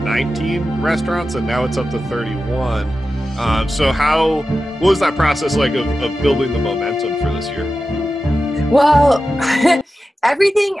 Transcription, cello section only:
Already playing: D2
2.10 C2
3.46 D3
3.80 D3
4.49 D3
4.83 D3
5.17 D3
5.52 D3
5.86 D3
6.20 D3
6.54 D3
7.22 D3
7.56 D3
7.91 D3
8.25 D3
8.59 D3
8.94 D3
9.28 D3

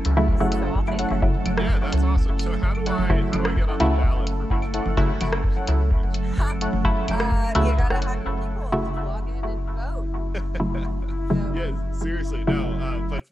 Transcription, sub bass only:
0.05 C#2
0.40 F#1
0.75 F#1
1.11 F#1
1.46 F#1
1.93 C#2
2.28 F#1
2.63 F#1
2.98 F#1
3.33 F#1
3.80 C#2
4.15 F#1
4.50 F#1
4.86 F#1
5.21 F#1
5.68 C#2
6.03 F#1
6.38 F#1
6.73 F#1
7.08 F#1
7.55 C#2
7.90 F#1
8.25 F#1

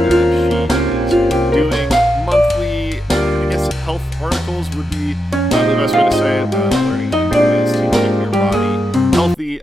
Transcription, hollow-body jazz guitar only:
0.11 F4
0.51 A#3
0.70 C#4
1.12 F4
1.31 G4
1.52 A#4
1.72 C#5
1.93 F5
2.32 D5
5.32 C#4 C#5
5.54 D#4 D#5
5.94 F4 F5
6.13 D#4 D#5
6.52 G3 G4
6.73 C4 C5
7.13 D#4 D#5
7.34 D4 D5
7.94 A#3 A#4
8.33 G3 G4
8.54 A#3 G#4
8.94 C3 C4
9.14 F3 F4

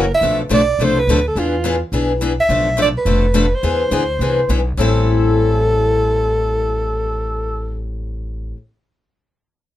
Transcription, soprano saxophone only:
Already playing: A#4
0.14 E5
0.54 D5
0.84 C5
0.99 B4
1.28 A4
1.39 F4
2.40 E5
2.82 D5
2.97 B4
3.55 C5
4.80 A4

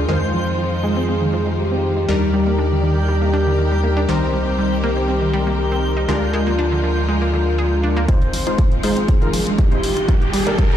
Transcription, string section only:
Already playing: F3 G#3 F4
0.09 D#3 C4
2.08 G3 A#3 G4 D5
4.08 D#3 C4
6.08 D3 F3 G#3 F4
8.09 D#3 F3 G#3 C4 F4
10.08 G3 A#3 G4 D5

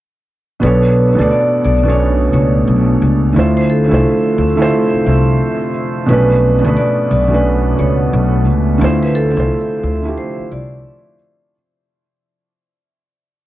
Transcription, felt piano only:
0.60 B2 B3 D4
0.65 A4 C#5
1.15 B2 B3 D4
1.20 A4 D5
1.83 B2 B3 C#4
1.88 A4 C#5
1.93 D4
3.33 D3 A3 E4
3.38 F4 C5
3.88 D3 A3 E4
3.92 F4 C5
4.56 D3 A3 E4
4.60 F4 C5
6.06 B2 A3 C#4
6.11 D4 B4
6.61 B2 A3 B3
6.66 D4 B4
7.28 B2 A3 C#4
7.33 D4 B4
8.78 D3 A3 E4
8.83 F4 C5
9.34 D3 A3 E4
9.38 F4 C5
10.02 D3 A3 E4
10.07 F4 G4

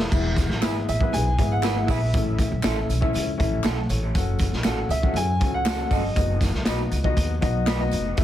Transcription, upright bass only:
0.11 E1
0.50 A1
0.63 G#1
0.89 A1
1.13 B1
1.38 G#1
1.88 A#1
2.14 A1
2.52 B1
2.64 A1
2.89 B1
3.15 C#2
3.40 A1
3.65 B1
3.90 A1
4.15 F#1
4.52 B1
4.64 A1
4.89 C#2
5.14 F#2
5.41 C#2
5.91 G1
6.16 F#1
6.53 C#2
6.66 B1
6.91 C#2
7.17 D#2
7.42 B1
7.92 F1
8.18 E1

